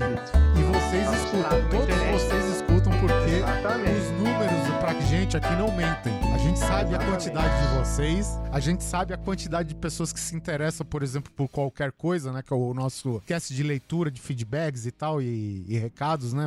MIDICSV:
0, 0, Header, 1, 7, 480
1, 0, Start_track
1, 0, Tempo, 392157
1, 414, Time_signature, 3, 2, 24, 8
1, 16142, End_track
2, 0, Start_track
2, 0, Title_t, "Steel-string acoustic guitar"
2, 0, Program_c, 0, 25
2, 0, Note_on_c, 0, 71, 79
2, 157, Note_off_c, 0, 71, 0
2, 686, Note_on_c, 0, 74, 98
2, 881, Note_off_c, 0, 74, 0
2, 897, Note_on_c, 0, 78, 105
2, 1168, Note_off_c, 0, 78, 0
2, 1168, Note_on_c, 0, 76, 88
2, 1377, Note_off_c, 0, 76, 0
2, 1382, Note_on_c, 0, 74, 99
2, 1625, Note_off_c, 0, 74, 0
2, 1637, Note_on_c, 0, 73, 91
2, 1836, Note_off_c, 0, 73, 0
2, 1844, Note_on_c, 0, 71, 101
2, 1917, Note_off_c, 0, 71, 0
2, 2119, Note_on_c, 0, 69, 87
2, 2338, Note_off_c, 0, 69, 0
2, 2343, Note_on_c, 0, 73, 103
2, 2586, Note_off_c, 0, 73, 0
2, 2600, Note_on_c, 0, 71, 88
2, 2816, Note_off_c, 0, 71, 0
2, 2816, Note_on_c, 0, 73, 94
2, 3186, Note_off_c, 0, 73, 0
2, 3573, Note_on_c, 0, 74, 99
2, 3635, Note_off_c, 0, 74, 0
2, 3781, Note_on_c, 0, 71, 92
2, 4042, Note_off_c, 0, 71, 0
2, 4047, Note_on_c, 0, 73, 93
2, 4251, Note_off_c, 0, 73, 0
2, 4251, Note_on_c, 0, 71, 80
2, 4515, Note_off_c, 0, 71, 0
2, 4520, Note_on_c, 0, 74, 86
2, 4732, Note_on_c, 0, 73, 86
2, 4737, Note_off_c, 0, 74, 0
2, 5485, Note_on_c, 0, 81, 104
2, 5908, Note_off_c, 0, 73, 0
2, 5968, Note_off_c, 0, 81, 0
2, 5973, Note_on_c, 0, 79, 96
2, 6177, Note_off_c, 0, 79, 0
2, 6182, Note_on_c, 0, 78, 88
2, 6669, Note_off_c, 0, 78, 0
2, 6670, Note_on_c, 0, 76, 93
2, 6908, Note_off_c, 0, 76, 0
2, 6942, Note_on_c, 0, 81, 104
2, 7413, Note_off_c, 0, 81, 0
2, 7417, Note_on_c, 0, 79, 85
2, 7622, Note_off_c, 0, 79, 0
2, 7627, Note_on_c, 0, 81, 99
2, 8529, Note_off_c, 0, 81, 0
2, 16142, End_track
3, 0, Start_track
3, 0, Title_t, "Mandolin"
3, 0, Program_c, 1, 25
3, 892, Note_on_c, 1, 57, 84
3, 896, Note_on_c, 1, 66, 87
3, 902, Note_on_c, 1, 74, 86
3, 904, Note_on_c, 1, 81, 102
3, 1015, Note_off_c, 1, 57, 0
3, 1017, Note_off_c, 1, 66, 0
3, 1020, Note_off_c, 1, 74, 0
3, 1021, Note_off_c, 1, 81, 0
3, 1365, Note_on_c, 1, 57, 90
3, 1373, Note_on_c, 1, 66, 85
3, 1381, Note_on_c, 1, 74, 80
3, 1383, Note_on_c, 1, 81, 83
3, 1491, Note_off_c, 1, 57, 0
3, 1495, Note_off_c, 1, 66, 0
3, 1499, Note_off_c, 1, 74, 0
3, 1500, Note_off_c, 1, 81, 0
3, 2329, Note_on_c, 1, 57, 89
3, 2336, Note_on_c, 1, 66, 94
3, 2339, Note_on_c, 1, 74, 106
3, 2343, Note_on_c, 1, 81, 102
3, 2452, Note_off_c, 1, 57, 0
3, 2456, Note_off_c, 1, 66, 0
3, 2458, Note_off_c, 1, 74, 0
3, 2460, Note_off_c, 1, 81, 0
3, 2808, Note_on_c, 1, 57, 74
3, 2815, Note_on_c, 1, 66, 89
3, 2819, Note_on_c, 1, 74, 94
3, 2824, Note_on_c, 1, 81, 101
3, 2932, Note_off_c, 1, 57, 0
3, 2935, Note_off_c, 1, 66, 0
3, 2937, Note_off_c, 1, 74, 0
3, 2940, Note_off_c, 1, 81, 0
3, 3764, Note_on_c, 1, 59, 93
3, 3770, Note_on_c, 1, 67, 92
3, 3774, Note_on_c, 1, 74, 108
3, 3781, Note_on_c, 1, 79, 97
3, 3889, Note_off_c, 1, 59, 0
3, 3892, Note_off_c, 1, 67, 0
3, 3894, Note_off_c, 1, 74, 0
3, 3897, Note_off_c, 1, 79, 0
3, 4236, Note_on_c, 1, 59, 78
3, 4243, Note_on_c, 1, 67, 98
3, 4247, Note_on_c, 1, 74, 93
3, 4255, Note_on_c, 1, 79, 94
3, 4365, Note_off_c, 1, 59, 0
3, 4369, Note_off_c, 1, 67, 0
3, 4371, Note_off_c, 1, 74, 0
3, 4374, Note_off_c, 1, 79, 0
3, 5200, Note_on_c, 1, 61, 96
3, 5206, Note_on_c, 1, 69, 98
3, 5209, Note_on_c, 1, 76, 90
3, 5215, Note_on_c, 1, 83, 104
3, 5327, Note_off_c, 1, 61, 0
3, 5330, Note_off_c, 1, 69, 0
3, 5331, Note_off_c, 1, 76, 0
3, 5334, Note_off_c, 1, 83, 0
3, 5682, Note_on_c, 1, 61, 88
3, 5690, Note_on_c, 1, 69, 84
3, 5693, Note_on_c, 1, 76, 90
3, 5699, Note_on_c, 1, 83, 86
3, 5808, Note_off_c, 1, 61, 0
3, 5812, Note_off_c, 1, 69, 0
3, 5813, Note_off_c, 1, 76, 0
3, 5816, Note_off_c, 1, 83, 0
3, 6634, Note_on_c, 1, 59, 90
3, 6643, Note_on_c, 1, 67, 87
3, 6645, Note_on_c, 1, 74, 93
3, 6651, Note_on_c, 1, 79, 97
3, 6763, Note_off_c, 1, 59, 0
3, 6768, Note_off_c, 1, 67, 0
3, 6769, Note_off_c, 1, 74, 0
3, 6772, Note_off_c, 1, 79, 0
3, 7118, Note_on_c, 1, 59, 89
3, 7122, Note_on_c, 1, 67, 78
3, 7128, Note_on_c, 1, 74, 80
3, 7132, Note_on_c, 1, 79, 106
3, 7246, Note_off_c, 1, 59, 0
3, 7248, Note_off_c, 1, 67, 0
3, 7251, Note_off_c, 1, 74, 0
3, 7253, Note_off_c, 1, 79, 0
3, 8083, Note_on_c, 1, 61, 82
3, 8090, Note_on_c, 1, 69, 86
3, 8096, Note_on_c, 1, 76, 94
3, 8099, Note_on_c, 1, 83, 95
3, 8209, Note_off_c, 1, 61, 0
3, 8212, Note_off_c, 1, 69, 0
3, 8215, Note_off_c, 1, 76, 0
3, 8216, Note_off_c, 1, 83, 0
3, 8561, Note_on_c, 1, 61, 82
3, 8568, Note_on_c, 1, 69, 77
3, 8572, Note_on_c, 1, 76, 81
3, 8578, Note_on_c, 1, 83, 91
3, 8688, Note_off_c, 1, 61, 0
3, 8691, Note_off_c, 1, 69, 0
3, 8693, Note_off_c, 1, 76, 0
3, 8696, Note_off_c, 1, 83, 0
3, 9037, Note_on_c, 1, 61, 67
3, 9052, Note_on_c, 1, 69, 79
3, 9062, Note_on_c, 1, 76, 86
3, 9078, Note_on_c, 1, 83, 84
3, 13762, Note_off_c, 1, 61, 0
3, 13770, Note_off_c, 1, 69, 0
3, 13775, Note_off_c, 1, 76, 0
3, 13783, Note_off_c, 1, 83, 0
3, 16142, End_track
4, 0, Start_track
4, 0, Title_t, "Fiddle"
4, 0, Program_c, 2, 110
4, 0, Note_on_c, 2, 62, 70
4, 154, Note_off_c, 2, 62, 0
4, 681, Note_on_c, 2, 66, 75
4, 879, Note_off_c, 2, 66, 0
4, 901, Note_on_c, 2, 69, 89
4, 1172, Note_on_c, 2, 67, 84
4, 1191, Note_off_c, 2, 69, 0
4, 1366, Note_off_c, 2, 67, 0
4, 1374, Note_on_c, 2, 66, 91
4, 1621, Note_off_c, 2, 66, 0
4, 1644, Note_on_c, 2, 64, 85
4, 1839, Note_off_c, 2, 64, 0
4, 1863, Note_on_c, 2, 62, 84
4, 1980, Note_off_c, 2, 62, 0
4, 2125, Note_on_c, 2, 61, 77
4, 2320, Note_off_c, 2, 61, 0
4, 2336, Note_on_c, 2, 66, 84
4, 2582, Note_off_c, 2, 66, 0
4, 2610, Note_on_c, 2, 62, 75
4, 2812, Note_on_c, 2, 66, 83
4, 2831, Note_off_c, 2, 62, 0
4, 3184, Note_off_c, 2, 66, 0
4, 3570, Note_on_c, 2, 66, 82
4, 3762, Note_on_c, 2, 62, 79
4, 3780, Note_off_c, 2, 66, 0
4, 4032, Note_off_c, 2, 62, 0
4, 4040, Note_on_c, 2, 64, 78
4, 4252, Note_on_c, 2, 62, 76
4, 4270, Note_off_c, 2, 64, 0
4, 4510, Note_off_c, 2, 62, 0
4, 4517, Note_on_c, 2, 66, 79
4, 4715, Note_off_c, 2, 66, 0
4, 4737, Note_on_c, 2, 64, 76
4, 5430, Note_off_c, 2, 64, 0
4, 5477, Note_on_c, 2, 61, 91
4, 5923, Note_off_c, 2, 61, 0
4, 5970, Note_on_c, 2, 59, 82
4, 6161, Note_off_c, 2, 59, 0
4, 6171, Note_on_c, 2, 59, 82
4, 6616, Note_off_c, 2, 59, 0
4, 6656, Note_on_c, 2, 55, 73
4, 6900, Note_off_c, 2, 55, 0
4, 6928, Note_on_c, 2, 62, 85
4, 7368, Note_off_c, 2, 62, 0
4, 7415, Note_on_c, 2, 59, 78
4, 7604, Note_off_c, 2, 59, 0
4, 7630, Note_on_c, 2, 61, 85
4, 8531, Note_off_c, 2, 61, 0
4, 16142, End_track
5, 0, Start_track
5, 0, Title_t, "Five-string banjo"
5, 0, Program_c, 3, 105
5, 0, Note_on_c, 3, 59, 72
5, 0, Note_on_c, 3, 62, 56
5, 0, Note_on_c, 3, 67, 66
5, 192, Note_off_c, 3, 59, 0
5, 206, Note_on_c, 3, 59, 67
5, 409, Note_off_c, 3, 59, 0
5, 413, Note_off_c, 3, 67, 0
5, 414, Note_on_c, 3, 57, 77
5, 676, Note_off_c, 3, 62, 0
5, 681, Note_on_c, 3, 62, 51
5, 899, Note_on_c, 3, 69, 62
5, 1106, Note_off_c, 3, 57, 0
5, 1160, Note_off_c, 3, 62, 0
5, 1165, Note_on_c, 3, 62, 61
5, 1371, Note_off_c, 3, 69, 0
5, 1385, Note_on_c, 3, 69, 72
5, 1650, Note_on_c, 3, 57, 61
5, 1840, Note_off_c, 3, 57, 0
5, 1855, Note_on_c, 3, 57, 79
5, 2071, Note_off_c, 3, 69, 0
5, 2124, Note_off_c, 3, 62, 0
5, 2129, Note_on_c, 3, 62, 54
5, 2339, Note_on_c, 3, 69, 63
5, 2546, Note_off_c, 3, 57, 0
5, 2590, Note_off_c, 3, 62, 0
5, 2605, Note_on_c, 3, 62, 62
5, 2804, Note_off_c, 3, 69, 0
5, 2819, Note_on_c, 3, 69, 68
5, 3082, Note_on_c, 3, 57, 64
5, 3251, Note_off_c, 3, 62, 0
5, 3290, Note_on_c, 3, 62, 70
5, 3292, Note_off_c, 3, 57, 0
5, 3294, Note_off_c, 3, 69, 0
5, 3559, Note_on_c, 3, 67, 62
5, 3772, Note_on_c, 3, 55, 63
5, 3983, Note_off_c, 3, 62, 0
5, 4033, Note_on_c, 3, 62, 62
5, 4208, Note_off_c, 3, 67, 0
5, 4252, Note_on_c, 3, 67, 67
5, 4464, Note_off_c, 3, 55, 0
5, 4516, Note_on_c, 3, 69, 64
5, 4685, Note_off_c, 3, 62, 0
5, 4729, Note_off_c, 3, 69, 0
5, 4730, Note_off_c, 3, 67, 0
5, 4731, Note_on_c, 3, 57, 73
5, 5207, Note_on_c, 3, 61, 66
5, 5423, Note_off_c, 3, 57, 0
5, 5474, Note_on_c, 3, 69, 65
5, 5693, Note_on_c, 3, 57, 68
5, 5901, Note_off_c, 3, 61, 0
5, 5960, Note_on_c, 3, 64, 61
5, 6125, Note_off_c, 3, 69, 0
5, 6171, Note_off_c, 3, 57, 0
5, 6171, Note_off_c, 3, 64, 0
5, 6658, Note_on_c, 3, 59, 68
5, 6666, Note_on_c, 3, 67, 63
5, 6667, Note_on_c, 3, 62, 67
5, 6771, Note_off_c, 3, 59, 0
5, 6773, Note_off_c, 3, 62, 0
5, 6775, Note_off_c, 3, 67, 0
5, 7139, Note_on_c, 3, 59, 70
5, 7142, Note_on_c, 3, 62, 69
5, 7150, Note_on_c, 3, 67, 65
5, 7251, Note_off_c, 3, 59, 0
5, 7254, Note_off_c, 3, 62, 0
5, 7255, Note_off_c, 3, 67, 0
5, 8105, Note_on_c, 3, 57, 70
5, 8113, Note_on_c, 3, 61, 64
5, 8113, Note_on_c, 3, 64, 65
5, 8215, Note_off_c, 3, 57, 0
5, 8217, Note_off_c, 3, 61, 0
5, 8218, Note_off_c, 3, 64, 0
5, 8585, Note_on_c, 3, 57, 66
5, 8593, Note_on_c, 3, 61, 68
5, 8594, Note_on_c, 3, 64, 63
5, 8696, Note_off_c, 3, 57, 0
5, 8697, Note_off_c, 3, 61, 0
5, 8699, Note_off_c, 3, 64, 0
5, 9056, Note_on_c, 3, 57, 80
5, 9081, Note_on_c, 3, 61, 81
5, 9104, Note_on_c, 3, 64, 83
5, 9133, Note_on_c, 3, 69, 84
5, 13723, Note_off_c, 3, 57, 0
5, 13736, Note_off_c, 3, 61, 0
5, 13747, Note_off_c, 3, 64, 0
5, 13761, Note_off_c, 3, 69, 0
5, 16142, End_track
6, 0, Start_track
6, 0, Title_t, "Steel-string acoustic guitar"
6, 0, Program_c, 4, 25
6, 0, Note_on_c, 4, 50, 84
6, 0, Note_on_c, 4, 55, 77
6, 0, Note_on_c, 4, 59, 87
6, 0, Note_on_c, 4, 67, 88
6, 185, Note_off_c, 4, 67, 0
6, 189, Note_off_c, 4, 50, 0
6, 193, Note_off_c, 4, 55, 0
6, 196, Note_off_c, 4, 59, 0
6, 200, Note_on_c, 4, 67, 52
6, 218, Note_on_c, 4, 59, 50
6, 405, Note_off_c, 4, 67, 0
6, 414, Note_off_c, 4, 59, 0
6, 415, Note_on_c, 4, 50, 97
6, 875, Note_off_c, 4, 50, 0
6, 890, Note_on_c, 4, 50, 85
6, 897, Note_on_c, 4, 57, 87
6, 905, Note_on_c, 4, 62, 105
6, 909, Note_on_c, 4, 66, 92
6, 1349, Note_off_c, 4, 50, 0
6, 1353, Note_off_c, 4, 57, 0
6, 1357, Note_off_c, 4, 62, 0
6, 1359, Note_off_c, 4, 66, 0
6, 1365, Note_on_c, 4, 50, 87
6, 1373, Note_on_c, 4, 57, 90
6, 1379, Note_on_c, 4, 62, 99
6, 1386, Note_on_c, 4, 66, 90
6, 1827, Note_off_c, 4, 50, 0
6, 1831, Note_off_c, 4, 57, 0
6, 1834, Note_off_c, 4, 62, 0
6, 1837, Note_off_c, 4, 66, 0
6, 1850, Note_on_c, 4, 45, 91
6, 2321, Note_on_c, 4, 50, 92
6, 2329, Note_on_c, 4, 57, 84
6, 2336, Note_on_c, 4, 62, 83
6, 2341, Note_on_c, 4, 66, 99
6, 2767, Note_off_c, 4, 45, 0
6, 2784, Note_off_c, 4, 50, 0
6, 2788, Note_off_c, 4, 57, 0
6, 2792, Note_off_c, 4, 62, 0
6, 2794, Note_off_c, 4, 66, 0
6, 2803, Note_on_c, 4, 50, 95
6, 2811, Note_on_c, 4, 57, 86
6, 2816, Note_on_c, 4, 62, 97
6, 2824, Note_on_c, 4, 66, 107
6, 3265, Note_off_c, 4, 50, 0
6, 3269, Note_off_c, 4, 57, 0
6, 3272, Note_off_c, 4, 62, 0
6, 3275, Note_off_c, 4, 66, 0
6, 3284, Note_on_c, 4, 43, 88
6, 3762, Note_on_c, 4, 50, 83
6, 3771, Note_on_c, 4, 55, 90
6, 3777, Note_on_c, 4, 59, 104
6, 3783, Note_on_c, 4, 67, 89
6, 4203, Note_off_c, 4, 43, 0
6, 4224, Note_off_c, 4, 50, 0
6, 4229, Note_off_c, 4, 55, 0
6, 4231, Note_off_c, 4, 59, 0
6, 4234, Note_off_c, 4, 67, 0
6, 4237, Note_on_c, 4, 50, 86
6, 4245, Note_on_c, 4, 55, 93
6, 4253, Note_on_c, 4, 59, 92
6, 4259, Note_on_c, 4, 67, 95
6, 4702, Note_off_c, 4, 50, 0
6, 4705, Note_off_c, 4, 55, 0
6, 4709, Note_off_c, 4, 59, 0
6, 4712, Note_off_c, 4, 67, 0
6, 4730, Note_on_c, 4, 45, 91
6, 5197, Note_on_c, 4, 52, 98
6, 5205, Note_on_c, 4, 59, 101
6, 5215, Note_on_c, 4, 61, 104
6, 5220, Note_on_c, 4, 64, 102
6, 5646, Note_off_c, 4, 45, 0
6, 5661, Note_off_c, 4, 52, 0
6, 5665, Note_off_c, 4, 59, 0
6, 5670, Note_off_c, 4, 61, 0
6, 5673, Note_off_c, 4, 64, 0
6, 5682, Note_on_c, 4, 52, 84
6, 5690, Note_on_c, 4, 59, 96
6, 5698, Note_on_c, 4, 61, 103
6, 5702, Note_on_c, 4, 64, 95
6, 5936, Note_off_c, 4, 64, 0
6, 5941, Note_off_c, 4, 52, 0
6, 5946, Note_off_c, 4, 59, 0
6, 5949, Note_off_c, 4, 61, 0
6, 5950, Note_on_c, 4, 64, 60
6, 5969, Note_on_c, 4, 61, 45
6, 6157, Note_off_c, 4, 64, 0
6, 6167, Note_off_c, 4, 61, 0
6, 6171, Note_on_c, 4, 43, 95
6, 6648, Note_off_c, 4, 43, 0
6, 6652, Note_on_c, 4, 42, 88
6, 7109, Note_off_c, 4, 42, 0
6, 7135, Note_on_c, 4, 43, 88
6, 7591, Note_off_c, 4, 43, 0
6, 7615, Note_on_c, 4, 45, 91
6, 8087, Note_on_c, 4, 52, 95
6, 8096, Note_on_c, 4, 59, 94
6, 8101, Note_on_c, 4, 61, 96
6, 8105, Note_on_c, 4, 64, 93
6, 8530, Note_off_c, 4, 45, 0
6, 8547, Note_off_c, 4, 52, 0
6, 8551, Note_off_c, 4, 59, 0
6, 8554, Note_off_c, 4, 61, 0
6, 8556, Note_off_c, 4, 64, 0
6, 8567, Note_on_c, 4, 52, 76
6, 8576, Note_on_c, 4, 59, 84
6, 8581, Note_on_c, 4, 61, 97
6, 8587, Note_on_c, 4, 64, 90
6, 9027, Note_off_c, 4, 52, 0
6, 9032, Note_off_c, 4, 59, 0
6, 9034, Note_off_c, 4, 61, 0
6, 9037, Note_off_c, 4, 64, 0
6, 9047, Note_on_c, 4, 45, 85
6, 9056, Note_on_c, 4, 52, 84
6, 9061, Note_on_c, 4, 59, 87
6, 9069, Note_on_c, 4, 61, 85
6, 9079, Note_on_c, 4, 64, 92
6, 13768, Note_off_c, 4, 45, 0
6, 13772, Note_off_c, 4, 52, 0
6, 13775, Note_off_c, 4, 59, 0
6, 13779, Note_off_c, 4, 61, 0
6, 13783, Note_off_c, 4, 64, 0
6, 16142, End_track
7, 0, Start_track
7, 0, Title_t, "Upright bass"
7, 0, Program_c, 5, 32
7, 414, Note_on_c, 5, 38, 99
7, 1468, Note_off_c, 5, 38, 0
7, 1852, Note_on_c, 5, 33, 90
7, 2906, Note_off_c, 5, 33, 0
7, 3288, Note_on_c, 5, 31, 101
7, 4343, Note_off_c, 5, 31, 0
7, 4725, Note_on_c, 5, 33, 100
7, 5781, Note_off_c, 5, 33, 0
7, 6163, Note_on_c, 5, 31, 93
7, 7220, Note_off_c, 5, 31, 0
7, 7603, Note_on_c, 5, 33, 95
7, 8661, Note_off_c, 5, 33, 0
7, 9049, Note_on_c, 5, 33, 101
7, 13720, Note_off_c, 5, 33, 0
7, 16142, End_track
0, 0, End_of_file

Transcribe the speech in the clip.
escrito. E Tá- vocês tá escutam, todos vocês escutam porque Exatamente. os números pra gente aqui não mentem. A gente sabe a Exatamente. quantidade de vocês, a gente sabe a quantidade de pessoas que se interessam, por exemplo, por qualquer coisa, né? Que é o nosso cast de leitura de feedbacks e tal, e, e recados, né?